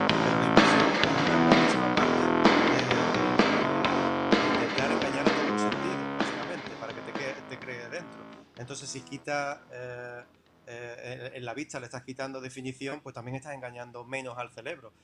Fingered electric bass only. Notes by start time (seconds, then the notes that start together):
0.09 A1
1.03 A1
1.27 E2
1.74 B1
1.97 E1
2.91 E1
3.15 B1
3.38 G#1
3.61 F#1
3.84 F#1
4.78 F#1
5.02 C#2
5.49 G#2
5.72 C#2
6.66 C#2
6.90 G#1
7.38 G#1
7.62 A1
8.56 A1
8.80 E2
9.27 E2
9.52 E1
10.46 E1
10.70 B1
11.17 B1